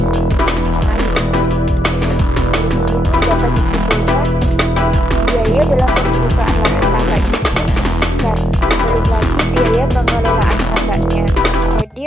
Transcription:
Already playing: fm bass E1, ambient pad E4 B4 D5
0.13 closed hi-hat, shaker
0.31 detuned saw bass E1, kick, closed hi-hat, shaker
0.39 synth stab E4 G4 B4, snare, shaker
0.47 snare, closed hi-hat, shaker
0.56 snare
0.65 detuned saw bass E1, closed hi-hat
0.73 closed hi-hat, shaker
0.82 kick, closed hi-hat, shaker
0.91 snare
0.99 snare, closed hi-hat, open hi-hat, shaker
1.07 closed hi-hat, shaker
1.16 fm bass E1, snare, closed hi-hat, shaker
1.33 synth stab E4 G4 B4, snare, closed hi-hat, shaker
1.51 closed hi-hat, shaker
1.68 kick, closed hi-hat, shaker
1.76 shaker
1.84 snare, closed hi-hat, shaker
1.93 snare, closed hi-hat
2.01 snare, closed hi-hat
2.10 snare, closed hi-hat, shaker
2.19 detuned saw bass E1, ambient pad E5, kick, closed hi-hat, shaker
2.36 kick, snare, closed hi-hat, shaker
2.45 closed hi-hat, shaker
2.54 snare, closed hi-hat, shaker
2.70 fm bass E1, snare, closed hi-hat, shaker
2.87 closed hi-hat, shaker
3.05 detuned saw bass E1, kick, closed hi-hat, shaker
3.14 synth stab E4 G4 B4, snare, shaker
3.22 snare, closed hi-hat, shaker
3.31 synth stab E4 G4 B4, snare
3.39 detuned saw bass E1, closed hi-hat
3.47 closed hi-hat, shaker
3.56 kick, closed hi-hat, shaker
3.65 snare
3.74 snare, closed hi-hat, open hi-hat, shaker
3.82 closed hi-hat, shaker
3.91 fm bass E1, snare, closed hi-hat, shaker
4.07 synth stab E4 G4 B4, snare, closed hi-hat, shaker
4.25 closed hi-hat, shaker
4.41 kick, snare, closed hi-hat, shaker
4.51 shaker
4.59 snare, closed hi-hat, shaker
4.76 synth stab E4 G4 B4, snare, closed hi-hat
4.85 shaker
4.93 detuned saw bass E1, ambient pad A5, kick, closed hi-hat, shaker
5.11 kick, snare, closed hi-hat, shaker
5.19 closed hi-hat, shaker
5.28 snare, closed hi-hat, shaker
5.45 fm bass E1, snare, closed hi-hat, shaker
5.62 closed hi-hat, shaker
5.79 detuned saw bass E1, kick, closed hi-hat, shaker
5.87 synth stab E4 G4 B4, snare, closed hi-hat, shaker
5.96 snare, closed hi-hat, shaker
6.05 synth stab E4 G4 B4, snare
6.13 detuned saw bass E1, closed hi-hat
6.22 closed hi-hat, shaker
6.30 kick, closed hi-hat, shaker
6.38 snare
6.48 kick, snare, closed hi-hat, open hi-hat, shaker
6.56 closed hi-hat, shaker
6.65 fm bass G1, snare, closed hi-hat, shaker
6.82 detuned saw bass E1, synth stab E4 G4 B4, snare, closed hi-hat, shaker
6.99 snare, closed hi-hat, shaker
7.07 snare, closed hi-hat
7.16 detuned saw bass E1, kick, snare, closed hi-hat, shaker
7.24 snare, closed hi-hat, shaker
7.33 snare, closed hi-hat, shaker
7.42 kick, snare
7.50 fm bass E1, snare, closed hi-hat
7.56 snare, shaker
7.68 detuned saw bass E1, ambient pad E4 B4 E5, kick, closed hi-hat, crash
7.76 snare, closed hi-hat
7.85 snare, closed hi-hat, shaker
7.94 closed hi-hat
8.02 snare, closed hi-hat
8.11 shaker
8.19 fm bass E1, snare, closed hi-hat, shaker
8.28 closed hi-hat, shaker
8.36 closed hi-hat
8.53 detuned saw bass E1, kick, closed hi-hat, shaker
8.62 synth stab E4 G4 B4, snare, closed hi-hat
8.71 snare, closed hi-hat
8.79 synth stab E4 G4 B4, snare
8.88 detuned saw bass E1, closed hi-hat, shaker
8.96 closed hi-hat, shaker
9.05 kick, closed hi-hat
9.13 snare, closed hi-hat
9.22 kick, snare, closed hi-hat, open hi-hat, shaker
9.31 closed hi-hat
9.39 fm bass E1, snare, closed hi-hat
9.48 shaker
9.56 synth stab E4 G4 B4, snare, closed hi-hat, open hi-hat, shaker
9.65 snare, closed hi-hat, shaker
9.74 closed hi-hat
9.90 kick, snare, closed hi-hat, shaker
9.99 closed hi-hat
10.08 snare, closed hi-hat
10.16 kick
10.24 synth stab E4 G4 B4, snare, closed hi-hat, shaker
10.34 shaker
10.42 detuned saw bass E1, kick, closed hi-hat
10.51 snare, closed hi-hat
10.59 snare, closed hi-hat, shaker
10.67 closed hi-hat
10.76 snare, closed hi-hat
10.85 shaker
10.93 fm bass E1, closed hi-hat, shaker
11.02 closed hi-hat, shaker
11.10 closed hi-hat
11.28 detuned saw bass E1, kick, closed hi-hat, shaker
11.36 synth stab E4 G4 B4, snare, closed hi-hat
11.45 snare, closed hi-hat
11.53 synth stab E4 G4 B4, snare
11.62 detuned saw bass E1, closed hi-hat, shaker
11.71 closed hi-hat, shaker
11.79 closed hi-hat

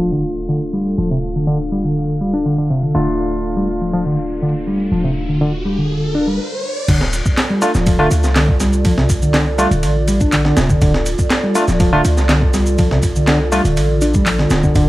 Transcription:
Already playing: 808-style bass D1, tine electric piano A3 D4 F4, analog synth pad D4 F4 A4 F5, sub drop
0.12 reed electric piano D3
0.49 reed electric piano D3
0.73 reed electric piano G3
0.98 808-style bass D1, reed electric piano F3
1.11 reed electric piano C3
1.36 reed electric piano D3
1.47 reed electric piano D3
1.72 reed electric piano G3
1.84 reed electric piano D3
2.21 reed electric piano G3
2.34 reed electric piano D4
2.46 reed electric piano D3
2.58 reed electric piano D3
2.70 reed electric piano C3
2.83 reed electric piano D3
2.95 808-style bass D1, reed electric piano D3, tine electric piano A3 D4 F4, riser
3.56 reed electric piano G3
3.81 reed electric piano F3
3.93 reed electric piano F3
4.06 reed electric piano D3
4.42 reed electric piano D3
4.67 reed electric piano G3
4.92 808-style bass D1, reed electric piano F3
5.04 reed electric piano C3
5.29 reed electric piano D3
5.41 reed electric piano D3
5.65 reed electric piano G3
5.78 reed electric piano D3
6.15 reed electric piano D4
6.28 reed electric piano G3
6.88 808-style bass D1, reed electric piano D3, analog synth pad F4 A4 D5, kick, crash, ride, shaker
7.01 snare
7.13 ride, shaker
7.26 kick, shaker
7.38 snare, clap, ride, shaker
7.50 reed electric piano G3
7.62 tine electric piano A3 D4 F4, ride, shaker
7.74 808-style bass D1, reed electric piano F3, snare, shaker
7.86 reed electric piano F3, kick, ride, shaker
7.99 reed electric piano D3, tine electric piano A3 D4 F4
8.11 808-style bass D2, ride, shaker
8.24 808-style bass C2, snare, shaker
8.36 reed electric piano D3, snare, clap, ride, shaker
8.48 kick
8.60 reed electric piano G3, snare, ride, shaker
8.73 shaker
8.85 reed electric piano F3, kick, ride, shaker
8.98 reed electric piano C3, snare
9.10 kick, ride, shaker
9.22 reed electric piano D3, shaker
9.34 reed electric piano D3, snare, clap, ride, shaker
9.58 reed electric piano G3, tine electric piano A3 D4 F4, ride, shaker
9.71 808-style bass D1, reed electric piano D3, ride, shaker
9.83 808-style bass A1, ride, shaker
10.08 reed electric piano G3, ride, shaker
10.20 reed electric piano D4, kick, shaker
10.32 reed electric piano D3, clap, ride, shaker
10.45 reed electric piano D3, snare
10.57 808-style bass D1, reed electric piano C3, snare, ride, shaker
10.70 reed electric piano D3, kick, shaker
10.82 808-style bass D1, reed electric piano D3, kick, ride, shaker
10.94 snare
11.06 ride, shaker
11.19 kick, shaker
11.30 snare, clap, ride, shaker
11.43 reed electric piano G3
11.55 tine electric piano A3 D4 F4, ride, shaker
11.68 808-style bass D1, reed electric piano F3, snare, shaker
11.80 reed electric piano F3, kick, ride, shaker
11.93 reed electric piano D3, tine electric piano A3 D4 F4
12.05 808-style bass D2, ride, shaker
12.17 808-style bass C2, snare, shaker
12.29 reed electric piano D3, snare, clap, ride, shaker
12.42 kick
12.54 reed electric piano G3, snare, ride, shaker
12.66 shaker
12.78 reed electric piano F3, kick, ride, shaker
12.91 reed electric piano C3, snare
13.03 kick, ride, shaker
13.16 reed electric piano D3, shaker
13.27 reed electric piano D3, snare, clap, ride, shaker
13.52 reed electric piano G3, tine electric piano A3 D4 F4, ride, shaker
13.65 808-style bass D1, reed electric piano D3, ride, shaker
13.76 808-style bass A1, ride, shaker
14.01 reed electric piano D4, ride, shaker
14.14 reed electric piano G3, kick, shaker
14.26 reed electric piano F3, clap, ride, shaker
14.39 reed electric piano D3, snare
14.50 808-style bass D1, reed electric piano D3, snare, ride, shaker
14.63 reed electric piano D3, kick, shaker
14.75 808-style bass D1, reed electric piano D3, analog synth pad G5, kick, ride, shaker

